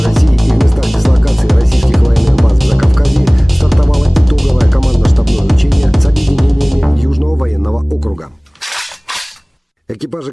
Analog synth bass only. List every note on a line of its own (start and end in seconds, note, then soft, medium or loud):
0.05 0.13 A1 medium
0.27 0.35 A1 medium
0.38 0.46 A1 medium
0.50 0.58 A1 medium
0.72 0.80 A1 medium
0.83 0.91 A1 medium
0.94 1.02 A1 medium
1.16 1.24 A1 medium
1.27 1.35 A1 loud
1.38 1.46 A1 medium
1.61 1.69 C2 medium
1.72 1.80 C2 medium
1.83 1.91 C2 medium
2.05 2.13 C2 medium
2.16 2.24 C2 medium
2.27 2.35 C2 medium
2.49 2.58 C2 medium
2.61 2.69 C2 medium
2.72 2.80 C2 medium
2.94 3.02 C2 medium
3.05 3.13 C2 medium
3.16 3.24 C2 medium
3.38 3.46 F1 medium
3.49 3.58 F1 medium
3.61 3.69 F1 medium
3.83 3.91 F1 medium
3.94 4.02 F1 medium
4.05 4.13 F1 medium
4.27 4.35 F1 medium
4.38 4.46 F1 loud
4.49 4.58 F1 medium
4.72 4.80 F1 medium
4.83 4.91 F1 medium
4.94 5.02 F1 medium
5.16 5.24 G1 medium
5.27 5.35 G1 medium
5.38 5.46 G1 medium
5.61 5.69 G1 medium
5.72 5.80 G1 medium
5.83 5.91 G1 medium
6.05 6.13 G1 medium
6.16 6.24 G1 medium
6.27 6.35 G1 medium
6.49 6.58 G1 medium
6.61 6.69 G1 loud
6.72 6.80 F1 medium
6.83 8.12 D2 medium